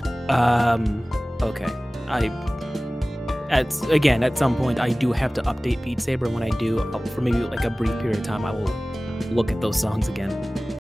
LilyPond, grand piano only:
<<
  \new Staff \with { instrumentName = "Grand piano" } { \time 4/4 \key f \mixolydian \tempo 4 = 111 <f'' f'''>4 <f'' f'''>4 <c'' c'''>4 <ees'' ees'''>4 | <f'' f'''>8 <d'' d'''>4 r8 <d'' d'''>4 <c'' c'''>4 | <bes' bes''>2 r2 | <d'' d'''>8 <d'' d'''>4 <f'' f'''>8 <g'' g'''>8 <d'' d'''>4 <bes' bes''>8 |
<c'' c'''>2 <a' a''>4 <ees' ees''>4 | }
  \new Staff \with { instrumentName = "Grand piano" } { \time 4/4 \key f \mixolydian <f a c'>1 | <f a d'>2 <f a d'>8 r4 <f bes d'>8~ | <f bes d'>4 r2. | r8 <g a bes>4. r2 |
r4. <f a c'>4. r4 | }
>>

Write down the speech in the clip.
Um. Okay. I. At again, at some point, I do have to update Beat Saber. and When I do, I'll, for maybe like a brief period of time, I will look at those songs again.